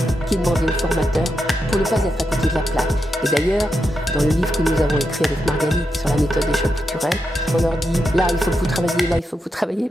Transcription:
0.00 9.19 E4 medium
0.00 9.19 B4 medium
0.00 9.19 E5 medium
0.09 0.19 E1 loud
0.09 kick loud
0.09 cabasa soft
0.21 low woodblock soft
0.32 0.51 E1 loud
0.32 closed hi-hat loud
0.44 mid tom medium
0.44 cabasa medium
0.55 1.11 E1 medium
0.55 kick loud
0.55 cabasa soft
0.55 low woodblock medium
0.68 cross-stick medium
0.68 claves medium
0.79 closed hi-hat loud
0.91 cross-stick medium
0.91 cabasa medium
1.02 kick loud
1.02 cabasa soft
1.02 low woodblock soft
1.15 kick medium
1.15 closed hi-hat soft
1.15 mid tom medium
1.26 closed hi-hat loud
1.38 cabasa soft
1.38 low woodblock medium
1.49 finger snap loud
1.49 kick loud
1.49 cabasa soft
1.49 claves medium
1.62 mid tom medium
1.73 1.83 D1 loud
1.73 cross-stick medium
1.73 closed hi-hat loud
1.85 zap medium
1.85 cabasa medium
1.85 low woodblock soft
1.96 2.06 E1 loud
1.96 kick loud
1.96 cabasa soft
1.96 low woodblock soft
2.20 2.39 E1 loud
2.20 closed hi-hat loud
2.32 mid tom medium
2.32 cabasa soft
2.32 low woodblock medium
2.43 2.98 E1 medium
2.43 kick loud
2.43 cabasa soft
2.43 claves medium
2.56 cross-stick medium
2.67 closed hi-hat medium
2.79 cross-stick medium
2.79 cabasa medium
2.79 low woodblock soft
2.90 kick loud
2.90 cabasa soft
3.02 closed hi-hat soft
3.13 closed hi-hat medium
3.13 low woodblock medium
3.26 cabasa soft
3.26 claves medium
3.37 finger snap loud
3.37 kick loud
3.37 cabasa soft
3.60 3.70 E1 medium
3.60 closed hi-hat medium
3.60 low woodblock soft
3.73 mid tom medium
3.73 cabasa medium
3.84 3.94 E1 loud
3.84 kick loud
3.84 cabasa soft
3.96 low woodblock medium
4.07 4.26 E1 loud
4.07 closed hi-hat medium
4.07 claves medium
4.20 mid tom medium
4.20 cabasa medium
4.31 4.86 E1 medium
4.31 kick loud
4.31 cabasa soft
4.43 cross-stick medium
4.43 low woodblock soft
4.54 closed hi-hat medium
4.66 cross-stick medium
4.66 cabasa medium
4.77 kick loud
4.77 cabasa soft
4.77 low woodblock medium
4.90 closed hi-hat soft
4.90 mid tom medium
4.90 claves medium
5.01 closed hi-hat medium
5.13 cabasa medium
5.24 finger snap loud
5.24 kick loud
5.24 cabasa soft
5.24 low woodblock soft
5.37 mid tom medium
5.48 5.58 E1 medium
5.48 cross-stick medium
5.48 closed hi-hat medium
5.60 cabasa medium
5.60 low woodblock medium
5.71 5.81 E1 loud
5.71 kick loud
5.71 cabasa soft
5.71 claves medium
5.95 6.14 E1 loud
5.95 closed hi-hat medium
6.07 mid tom medium
6.07 cabasa medium
6.07 low woodblock soft
6.18 6.73 E1 medium
6.18 kick loud
6.18 cabasa soft
6.30 cross-stick medium
6.42 closed hi-hat medium
6.42 low woodblock medium
6.54 cross-stick medium
6.54 cabasa medium
6.54 claves medium
6.65 kick loud
6.65 cabasa soft
6.77 closed hi-hat soft
6.88 closed hi-hat medium
6.88 low woodblock soft
7.01 cabasa medium
7.12 finger snap loud
7.12 kick loud
7.12 cabasa soft
7.24 low woodblock medium
7.35 7.45 E1 medium
7.35 closed hi-hat medium
7.35 claves medium
7.48 mid tom medium
7.48 cabasa medium
7.59 7.69 E1 loud
7.59 kick loud
7.59 cabasa soft
7.71 low woodblock soft
7.82 8.01 E1 loud
7.82 closed hi-hat medium
7.95 mid tom medium
7.95 cabasa medium
8.06 8.61 E1 medium
8.06 kick loud
8.06 cabasa soft
8.06 low woodblock medium
8.18 cross-stick medium
8.18 claves medium
8.29 closed hi-hat medium
8.41 cross-stick medium
8.41 cabasa medium
8.52 kick loud
8.52 cabasa soft
8.52 low woodblock soft
8.65 closed hi-hat soft
8.65 mid tom loud
8.76 closed hi-hat medium
8.88 cabasa medium
8.88 low woodblock medium
8.99 finger snap loud
8.99 kick loud
8.99 cabasa soft
8.99 claves medium
9.12 9.19 E2 loud
9.12 cross-stick medium
9.12 closed hi-hat soft
9.12 mid tom medium

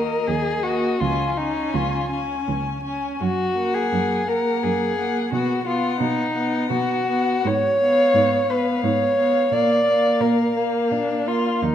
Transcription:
0.00 0.17 D#2 medium
0.00 0.63 A#3 soft
0.00 0.29 A#4 medium
0.00 0.64 D#5 soft
0.27 0.90 D#2 medium
0.27 0.65 G#4 medium
0.63 1.00 A#3 soft
0.63 1.02 F#4 medium
0.63 1.00 D#5 soft
1.00 1.63 C#2 medium
1.00 1.37 C#4 soft
1.00 1.39 F4 medium
1.00 1.36 G#5 soft
1.37 2.09 C#4 soft
1.37 1.76 D#4 medium
1.37 2.09 G#5 soft
1.74 2.36 C#2 medium
1.74 2.11 F4 medium
2.10 2.83 C#4 soft
2.10 2.82 G#5 soft
2.48 3.09 C#2 medium
2.83 3.19 C#4 soft
2.83 3.19 G#5 soft
3.21 3.81 F#2 medium
3.21 3.75 F#4 medium
3.54 4.26 A#3 soft
3.54 4.26 F#5 soft
3.74 4.30 G#4 medium
3.92 4.52 F#2 medium
4.27 4.96 A#3 soft
4.27 4.65 A#4 medium
4.27 4.97 F#5 soft
4.63 5.22 F#2 medium
4.63 5.32 G#4 medium
4.98 5.32 A#3 soft
4.98 5.32 F#5 soft
5.32 5.90 B2 medium
5.32 5.66 B3 soft
5.32 5.66 F#4 medium
5.32 5.65 F#5 soft
5.66 6.34 B3 soft
5.66 6.00 F4 medium
5.66 6.33 F#5 soft
6.00 6.59 B2 medium
6.00 6.70 D#4 medium
6.35 7.07 B3 soft
6.35 7.07 F#5 soft
6.70 7.34 B2 medium
6.70 7.48 F#4 medium
7.07 7.45 B3 soft
7.07 7.44 F#5 soft
7.45 8.04 G#2 medium
7.45 8.51 C#5 medium
7.81 8.48 B3 soft
7.81 8.48 F5 soft
8.14 8.72 G#2 medium
8.49 9.17 B3 soft
8.49 8.84 B4 medium
8.49 9.17 F5 soft
8.83 9.41 G#2 medium
8.83 9.54 C#5 medium
9.18 9.51 B3 soft
9.18 9.51 F5 soft
9.52 10.09 A#2 medium
9.52 9.85 A#3 soft
9.52 10.22 D5 medium
9.52 9.84 F5 soft
9.85 10.55 A#3 soft
9.85 10.53 F5 soft
10.21 10.80 A#2 medium
10.21 10.58 A#4 medium
10.54 10.93 A#3 medium
10.54 11.25 A#3 soft
10.54 11.24 F5 soft
10.91 11.51 A#2 medium
10.91 11.29 D4 medium
11.25 11.61 A#3 soft
11.25 11.64 F4 medium
11.25 11.60 F5 soft
11.62 11.75 D#2 medium
11.62 11.75 D#4 medium

